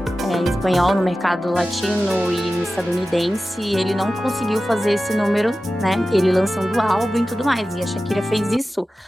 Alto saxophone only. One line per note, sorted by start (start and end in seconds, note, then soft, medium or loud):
1.56 1.68 E4 medium
1.83 1.95 F#4 medium
2.10 2.35 A4 loud
2.37 2.88 A4 medium
3.74 4.02 F#4 medium
4.01 4.57 G#4 medium
4.56 4.84 B4 medium
4.83 5.64 C#5 loud
5.92 6.21 F4 medium
6.19 6.48 G4 medium
6.47 6.73 A4 loud
6.74 7.24 A4 loud
8.10 8.39 G4 medium
8.37 8.57 A4 medium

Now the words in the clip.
é, em espanhol no mercado latino e no estadunidense, ele não conseguiu fazer esse número, né? Ele lançando o álbum e tudo mais. E a Shakira fez isso